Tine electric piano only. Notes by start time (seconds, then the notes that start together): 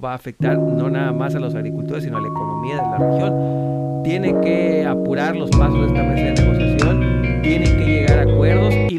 0.40 D#3 C#4
0.44 F4 F#4 D#5
2.15 C#6
2.36 A#5
2.79 F#5
2.97 C#3 C#4 E4 B4 D#5
4.25 F#3 C#4 E4 G#4 A#4 D5
4.35 D#5
5.51 C#3 A#3 D#4
5.57 F4 C#5
8.07 G#3 D#4 F#4 A#4 B4 C#5